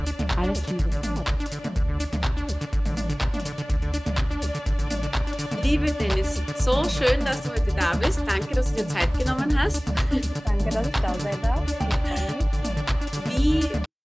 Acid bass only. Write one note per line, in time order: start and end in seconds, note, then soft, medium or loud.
0.07 0.11 D4 loud
0.19 0.23 D3 loud
0.31 0.38 C3 medium
0.43 0.57 D4 loud
0.55 0.59 D3 medium
0.68 0.71 D3 loud
0.79 0.86 D3 medium
0.92 1.01 D3 medium
1.03 1.18 D4 medium
1.16 1.22 D3 loud
1.28 1.35 D3 loud
1.40 1.46 D4 loud
1.52 1.59 D3 medium
1.64 1.68 D3 medium
1.76 1.83 D3 medium
1.89 1.98 D3 medium
2.00 2.04 D4 loud
2.13 2.16 D3 loud
2.24 2.31 C3 loud
2.37 2.50 D4 loud
2.48 2.53 D3 medium
2.61 2.65 D3 loud
2.73 2.80 D3 medium
2.85 2.95 D3 medium
2.97 3.01 D4 medium
3.09 3.13 D3 loud
3.21 3.28 C3 loud
3.34 3.40 D4 loud
3.45 3.52 D3 loud
3.58 3.62 D3 loud
3.70 3.76 D3 medium
3.82 3.92 D3 medium
3.94 3.98 D4 loud
4.06 4.10 D3 loud
4.18 4.25 C3 loud
4.30 4.44 D4 loud
4.42 4.46 D3 medium
4.55 4.58 D3 loud
4.66 4.73 D3 medium
4.79 4.88 D3 medium
4.90 4.95 D4 medium
5.03 5.07 D3 loud
5.15 5.22 C3 loud
5.27 5.34 D4 loud
5.39 5.46 D3 loud
5.51 5.55 D3 loud
5.63 5.70 D3 medium
5.76 5.85 D3 medium
5.87 5.91 D4 loud
6.00 6.04 D3 loud
6.11 6.18 C3 loud
6.24 6.37 D4 loud
6.35 6.40 D3 medium
6.48 6.52 D3 loud
6.60 6.67 D3 medium
6.72 6.82 D3 medium
6.84 6.88 D4 medium
6.96 7.00 D3 loud
7.08 7.15 C3 loud
7.21 7.27 D4 loud
7.32 7.39 D3 loud
7.45 7.49 D3 loud
7.56 7.63 D3 medium
7.69 7.79 D3 medium
7.81 7.85 D4 loud
7.93 7.97 D3 loud
8.05 8.12 C3 loud
8.17 8.30 D4 loud
8.29 8.33 D3 medium
8.41 8.45 D3 loud
8.53 8.60 D3 medium
8.66 8.75 D3 medium
8.77 8.82 D4 medium
8.90 8.94 D3 loud
9.01 9.09 C3 medium
9.14 9.21 D4 loud
9.26 9.33 D3 loud
9.38 9.42 D3 loud
9.50 9.57 D3 medium
9.63 9.72 D3 medium
9.74 9.78 D4 loud
9.87 9.91 D3 loud
9.98 10.05 C3 loud
10.11 10.24 D4 loud
10.23 10.27 D3 medium
10.35 10.39 D3 loud
10.47 10.54 D3 medium
10.60 10.69 D3 medium
10.71 10.75 D4 medium
10.84 10.88 D3 loud
10.95 11.02 C3 loud
11.08 11.14 D4 loud
11.19 11.26 D3 loud
11.32 11.36 D3 loud
11.43 11.50 D3 medium
11.56 11.66 D3 medium
11.68 11.72 D4 loud
11.80 11.84 D3 loud
11.92 11.99 C3 loud
12.04 12.17 D4 loud
12.16 12.20 D3 medium
12.28 12.32 D3 loud
12.40 12.47 D3 medium
12.53 12.63 D3 medium
12.64 12.69 D4 medium
12.77 12.81 D3 loud
12.88 12.96 C3 loud
13.01 13.08 D4 medium
13.13 13.20 D3 loud
13.25 13.29 D3 loud
13.37 13.44 D3 medium
13.50 13.59 D3 medium
13.61 13.66 D4 loud
13.74 13.78 D3 loud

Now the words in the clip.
alles Liebe. Liebe Dennis, so schön, dass du heute da bist. Danke, dass du dir Zeit genommen hast. Danke, dass ich da sein darf. Ich freue mich. Wie,